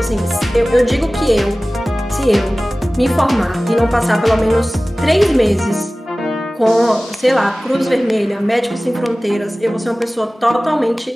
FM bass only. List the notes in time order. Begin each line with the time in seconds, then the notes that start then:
0.07 F1
0.18 F2
0.42 F1
0.66 G1
0.90 F1
1.14 F1
1.62 G#1
2.10 G#1
2.47 F1
2.58 F1
2.71 G1
2.82 F2
3.06 F2
3.43 F2
3.54 F3
3.91 F2
4.02 F3
4.26 F2
4.50 D#2
4.74 F2
4.98 F2
5.46 F2